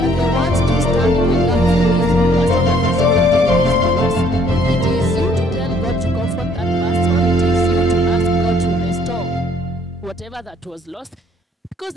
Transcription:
Already playing: harp F2 C3 C4 E4 C5
0.00 double bass section F1, cello section F2, clarinet C4, viola section C4 G4, french horn section A#4, harp E5, flute section E5, violin section G5 A#5
0.09 harp C6
0.17 viola section G3 E4, clarinet C4, violin section E5, harp E5, flute section E5
0.26 harp C5
0.32 clarinet C4, viola section C4 G4, harp E4, french horn section C5, flute section E5, violin section G5 C6
0.42 harp C4
0.50 double bass section F1, harp F2, timpani F2, cello section F2, viola section A3 F4, clarinet A3, violin section D5 D6, french horn section D5, flute section D5
0.59 harp F3
0.67 clarinet A3, harp D4, viola section D4 A4, flute section D5, violin section F5
0.75 harp F4
0.82 viola section A3 F4, clarinet A3, harp A4, french horn section A#4, violin section D5 A#5, flute section D5
0.91 harp D5
0.99 double bass section F1, cello section F2, clarinet A3, viola section D4 A4, french horn section A4, flute section D5, harp F5, violin section F5 A5
1.07 harp A5
1.16 viola section A3 F4, clarinet A3, violin section D5, flute section D5, harp F5
1.24 french horn section G4, harp D5, violin section G5
1.32 clarinet A3, viola section D4 A4, french horn section F4, harp A4, flute section D5, violin section F5
1.40 harp F4
1.49 double bass section F1, harp F2, cello section F2, viola section A#3 F4, clarinet A#3, french horn section A#4, flute section D5, violin section D5 A#5
1.57 harp F3
1.65 clarinet A#3, harp D4, viola section D4 A#4, flute section D5, violin section F5
1.74 harp F4
1.82 viola section A#3 F4, clarinet A#3, french horn section A4, harp A#4, flute section D5, violin section D5 A5
1.90 harp D5
1.98 double bass section F1, cello section F2, clarinet A#3, viola section D4 A#4, french horn section A#4, flute section D5, harp F5, violin section F5 A#5
2.07 harp A#5
2.15 clarinet A#3, viola section A#3 F4, flute section D5, violin section D5, harp F5
2.23 harp D5
2.32 clarinet A#3, viola section D4 A#4, harp A#4, flute section D5, violin section F5
2.40 harp F4
2.48 double bass section F1, harp F2, cello section F2, clarinet A3, viola section C4 A4, french horn section C5, violin section F5 C6, flute section F5
2.56 harp C3
2.65 double bass section F1, cello section F2, clarinet A3, harp C4, viola section C4 A4, flute section F5, violin section F5
2.73 harp F4
2.81 double bass section F1, cello section F2, clarinet A3, viola section C4 A4, harp A4, flute section F5, violin section F5
2.90 harp C5
2.98 double bass section F1, cello section F2, clarinet A3, viola section C4 A4, french horn section D5, harp F5, violin section F5 D6, flute section F5
3.06 harp A5
3.15 double bass section F1, cello section F2, clarinet A3, viola section C4 A4, harp F5, violin section F5, flute section F5
3.23 harp C5
3.31 double bass section F1, cello section F2, clarinet A3, viola section C4 A4, harp A4, flute section F5, violin section F5
3.40 harp F4
3.47 double bass section F1, harp F2, cello section F2, clarinet A3, viola section C4 A4, french horn section C5, violin section F5 C6, flute section F5
3.57 harp C3
3.64 double bass section F1, cello section F2, clarinet A3, harp C4, viola section C4 A4, violin section F5, flute section F5
3.74 harp F4
3.81 double bass section F1, cello section F2, clarinet A3, viola section C4 A4, harp A4, violin section F5, flute section F5
3.90 harp C5
3.97 double bass section F1, cello section F2, clarinet A3, viola section C4 A4, french horn section A4, violin section F5 A5, harp F5, flute section F5
4.07 harp A5
4.15 double bass section F1, cello section F2, clarinet A3, viola section C4 A4, harp F5, violin section F5, flute section F5
4.23 harp C5
4.31 double bass section F1, cello section F2, clarinet A3, viola section C4 A4, harp A4, violin section F5, flute section F5
4.40 harp F4
4.47 double bass section F1, harp F2, timpani F2, cello section F2, clarinet G3, viola section C4 G4, french horn section C5, violin section E5 C6, flute section E5
4.57 harp C3
4.65 double bass section F1, cello section F2, harp C4, viola section C4 G4, violin section E5
4.73 harp E4
4.80 double bass section F1, cello section F2, harp G4, french horn section A#4, violin section E5 A#5
4.84 viola section C4 G4
4.91 harp C5
4.99 double bass section F1, cello section F2, viola section C4 G4, french horn section A4, harp E5, violin section E5 A5
5.08 harp G5
5.16 double bass section F1, cello section F2, viola section C4 G4, violin section E5, harp E5
5.26 harp C5
5.34 double bass section F1, cello section F2, viola section C4 G4, harp G4, french horn section G4, violin section E5 G5
5.43 harp E4
5.52 double bass section F1, harp F2, cello section F2, clarinet G3, french horn section C4, viola section C4 G4, violin section C5 E5, flute section E5
5.61 harp C3
5.69 double bass section F1, cello section F2, viola section C4 G4, harp C4, violin section E5
5.78 harp E4
5.86 double bass section F1, cello section F2, viola section C4 G4, harp G4, violin section E5
5.96 harp C5
6.04 double bass section F1, cello section F2, viola section E4, violin section E5, harp E5
6.13 harp G5
6.21 double bass section F1, cello section F2, viola section D4, harp E5, violin section E5
6.30 harp C5
6.38 double bass section F1, cello section F2, viola section C4, harp G4, violin section E5
6.47 harp E4
6.55 double bass section F1, harp F2, cello section F2, timpani F2, viola section C4 A4, french horn section F4, clarinet A4, violin section F5, flute section F5
6.63 harp F3
6.70 harp C4
6.77 harp F4
6.84 harp A4
6.91 harp F5

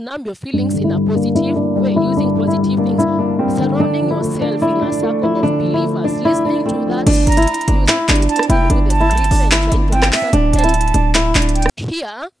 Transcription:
0.53 grand piano G2, nylon-string guitar D4
0.74 grand piano D3
0.84 nylon-string guitar E4
0.94 grand piano G3
1.14 grand piano A#3, nylon-string guitar D4
1.35 grand piano D4, nylon-string guitar E4
1.55 grand piano A#3, nylon-string guitar D4
1.76 grand piano G3
1.96 grand piano D3, nylon-string guitar E4
2.17 grand piano G2, nylon-string guitar D4
2.37 grand piano D3
2.48 nylon-string guitar E4
2.58 grand piano G3
2.78 grand piano A#3, nylon-string guitar D4
2.98 grand piano D4, nylon-string guitar E4
3.19 grand piano A#3, nylon-string guitar D4
3.39 grand piano G3, nylon-string guitar C4
3.60 grand piano D3
3.80 grand piano D3, nylon-string guitar D4
4.00 grand piano F3
4.11 nylon-string guitar E4
4.21 grand piano A3
4.41 nylon-string guitar D4, grand piano D4
4.62 nylon-string guitar E4, grand piano D5
4.82 nylon-string guitar D4, grand piano D4
5.03 grand piano A3
5.23 grand piano F3, nylon-string guitar E4
5.43 grand piano D3, nylon-string guitar D4
5.64 grand piano F3
5.74 nylon-string guitar E4
5.84 grand piano A3
6.04 grand piano D4, nylon-string guitar D4
6.25 nylon-string guitar E4, grand piano D5
6.45 nylon-string guitar D4, grand piano D4
6.66 grand piano A3, nylon-string guitar C4
6.86 grand piano F3
7.07 808-style bass G1, nylon-string guitar D4, closed hi-hat, crash
7.27 808-style bass G1, flute A#5, closed hi-hat
7.32 closed hi-hat
7.37 nylon-string guitar E4, closed hi-hat
7.42 closed hi-hat
7.47 closed hi-hat
7.54 closed hi-hat
7.61 closed hi-hat
7.68 808-style bass G1, nylon-string guitar D4, closed hi-hat
7.88 nylon-string guitar E4, clap, closed hi-hat
8.09 808-style bass G1, nylon-string guitar D4, clap, closed hi-hat
8.15 closed hi-hat
8.22 closed hi-hat
8.29 flute A5, closed hi-hat
8.36 cross-stick, closed hi-hat
8.43 closed hi-hat
8.49 808-style bass F1, nylon-string guitar E4, flute G5, closed hi-hat
8.70 808-style bass G1, nylon-string guitar D4, closed hi-hat
8.90 flute A5, closed hi-hat
9.00 nylon-string guitar E4
9.11 808-style bass A#1, closed hi-hat
9.17 808-style bass G1, closed hi-hat
9.24 closed hi-hat
9.31 808-style bass G1, nylon-string guitar D4, open hi-hat
9.51 nylon-string guitar E4, clap, closed hi-hat
9.72 808-style bass G1, nylon-string guitar D4, closed hi-hat
9.92 nylon-string guitar C4, flute G5, closed hi-hat
10.02 cross-stick, clap
10.13 flute E5, clap, open hi-hat
10.33 808-style bass D1, nylon-string guitar D4, closed hi-hat
10.53 808-style bass D1, flute A5, closed hi-hat
10.59 closed hi-hat
10.64 nylon-string guitar E4, closed hi-hat
10.69 closed hi-hat
10.74 closed hi-hat
10.81 closed hi-hat
10.88 closed hi-hat
10.94 808-style bass D1, nylon-string guitar D4, closed hi-hat
11.15 nylon-string guitar E4, clap, closed hi-hat
11.35 808-style bass D1, nylon-string guitar D4, clap, closed hi-hat
11.42 closed hi-hat
11.49 closed hi-hat
11.55 flute G5, closed hi-hat
11.62 cross-stick, closed hi-hat

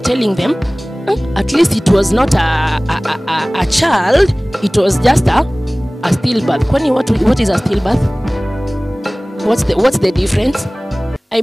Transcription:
Already playing: synth keys C3 C4 E4 A4 B4 D5, ambient pad G3 C4 E4 B4
0.03 cross-stick, closed hi-hat
0.39 synth keys E3 C4, closed hi-hat
0.43 synth keys E4 B4
0.62 kick
0.78 closed hi-hat
1.16 fingered electric bass B1, closed hi-hat
1.52 cross-stick, closed hi-hat
1.88 fingered electric bass G#1, synth keys C3 C4, closed hi-hat
1.92 synth keys E4 B4
2.24 synth keys A2 G3 C4, closed hi-hat
2.28 fingered electric bass A1, ambient pad A3 C4, synth keys A4, kick
2.67 closed hi-hat
2.85 closed hi-hat
3.03 cross-stick, closed hi-hat
3.38 synth keys A2 G3 C4, closed hi-hat
3.44 synth keys A4
3.62 kick
3.78 closed hi-hat
4.15 fingered electric bass G1, kick, closed hi-hat
4.52 cross-stick, closed hi-hat
4.89 fingered electric bass B1, synth keys B2 B3 D4, ambient pad A3 B3 D4, closed hi-hat
4.95 synth keys A4
5.27 kick, closed hi-hat
5.67 closed hi-hat
6.03 cross-stick, closed hi-hat
6.39 synth keys B2 B3, closed hi-hat
6.43 synth keys D4 G#4 B5
6.53 synth keys A4
6.62 kick
6.78 synth keys A5, closed hi-hat
7.16 fingered electric bass B1, synth keys F#5, kick, closed hi-hat
7.36 synth keys E5
7.53 synth keys F#5, cross-stick, closed hi-hat
7.74 kick
7.88 fingered electric bass F#1, synth keys B2 B3 D4 D5, closed hi-hat
7.93 synth keys A4
8.24 synth keys G3 D4, ambient pad G3 D4 E4 B4, kick, closed hi-hat
8.28 fingered electric bass G1, synth keys E4 B4
8.67 closed hi-hat
9.04 cross-stick, closed hi-hat
9.38 synth keys G3 D4 E4, closed hi-hat
9.44 synth keys B4
9.62 kick
9.79 closed hi-hat
10.16 fingered electric bass F#1, kick, closed hi-hat
10.53 synth keys E5 A5, cross-stick, closed hi-hat
10.75 synth keys D5 G5
10.91 fingered electric bass B1, synth keys B4 E5, closed hi-hat
11.13 synth keys D5

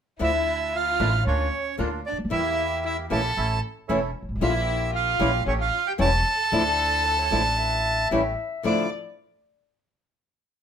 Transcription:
0.19 upright bass D2, nylon-string guitar D3 F3 A3 D4 E4, bandoneon F3 D4 E4, violin section E4
0.23 bandoneon E5
0.74 violin section F4, bandoneon F5
0.99 upright bass A1, nylon-string guitar D3 A#3 D4 F4, bandoneon F3 D4 E4
1.26 upright bass D2, bandoneon A#3 D4 F4 C#5, violin section C#4
1.78 upright bass D2, nylon-string guitar D3 A#3 D4 F4, bandoneon A#3 D4 F4
2.06 violin section D4, bandoneon D5
2.12 upright bass C#2
2.19 upright bass D2
2.25 upright bass D#2
2.30 upright bass E2, nylon-string guitar E3 G3 E4, bandoneon A#3 E4 G4 E5, violin section E4
2.85 violin section E4, bandoneon E5
3.09 upright bass A#1, nylon-string guitar E3 A3 C#4 E4, bandoneon A#3 E4 G4 A5, violin section A4
3.36 upright bass A1, bandoneon C#4 E4 A4
3.88 upright bass E1, nylon-string guitar E3 A3 C#4 E4, bandoneon C#4 E4 A4
4.23 upright bass G1
4.29 upright bass G#1
4.36 upright bass A1
4.40 upright bass A#1, nylon-string guitar D3 G3 D4 F4, bandoneon F3 A#3 G4 E5, violin section E4
4.92 violin section F4, bandoneon F5
5.19 upright bass A#1, nylon-string guitar E3 G3 C#4 E4, bandoneon A#3 F4 G4
5.46 upright bass A1, bandoneon A3 C#4 G4 C#5, violin section C#4
5.60 violin section F4, bandoneon F5
5.87 violin section G4, bandoneon G5
5.98 upright bass E1, nylon-string guitar E3 G3 C#4 E4, bandoneon A3 C#4 G4 A5, violin section A4
6.51 upright bass D2, nylon-string guitar D3 F3 A3 D4 E4, bandoneon F3 D4 E4, clarinet D5
7.06 clarinet A4
7.19 clarinet C#5
7.30 upright bass A1, nylon-string guitar D3 F3 A3 D4 E4, bandoneon F3 D4 E4
7.44 clarinet D5
7.57 clarinet E5
8.11 upright bass A1, nylon-string guitar E3 G3 C#4 E4, bandoneon A3 C#4 G4
8.63 upright bass D2, nylon-string guitar D3 F3 A3 D4 E4, bandoneon D4 E4 F4 D6, violin section D5, clarinet F5

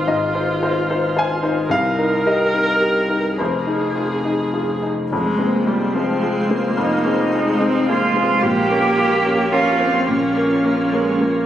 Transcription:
Already playing: sub bass G#1, upright piano G#2 D#4 F4 C5 F5 G5, viola F4
0.07 upright piano G#2 D#5
0.34 upright piano D#4 C5
0.62 upright piano F4 C5
0.90 upright piano D#4 C5
1.16 upright piano F4 C5 G#5
1.42 upright piano D#4 C5
1.69 upright piano C2 F5, sub bass C2, viola A#4
1.98 upright piano D#4 A#4
2.26 upright piano G4 A#4 D#5
2.54 upright piano D#4 A#4
2.80 upright piano G4 A#4
3.09 upright piano D#4 A#4
3.38 sub bass F1, upright piano F2 C5, viola G#4
3.67 upright piano D#4 G#4
3.95 upright piano F4 G#4
4.25 upright piano D#4 G#4
4.54 upright piano F4 G#4
4.82 upright piano D#4 G#4
5.11 sub bass F1, upright piano F2, viola G#3, ambient pad G#3 F4 C5
5.38 cello A#3, upright piano C4 G#4
5.67 viola G3, upright piano F4 G#4
5.94 viola F3, cello C4, upright piano C4 G#4
6.22 viola G#3, upright piano F4 G#4
6.50 viola A#3, upright piano C4 G#4
6.77 upright piano F2, cello D#4
7.06 upright piano C4 G#4
7.34 viola G#3, upright piano F4 G#4
7.60 upright piano C4 G#4, viola C4
7.89 viola A#3, cello F4, upright piano F4 G#4
8.15 viola G#3, upright piano C4 G#4
8.43 sub bass A#1, upright piano A#2, viola A#3, ambient pad A#3 F4 C#5, cello G4
8.70 upright piano C#4 A#4
8.98 upright piano F4 A#4
9.25 upright piano C#4 A#4
9.51 viola C#4, upright piano F4 A#4, cello F4
9.79 viola C4, upright piano C#4 A#4
10.07 upright piano A#2, viola A#3, cello C#4
10.37 upright piano C#4 A#4
10.63 viola A#3, upright piano F4 A#4
10.92 viola G#3, upright piano C#4 A#4
11.20 viola A#3, upright piano F4 A#4

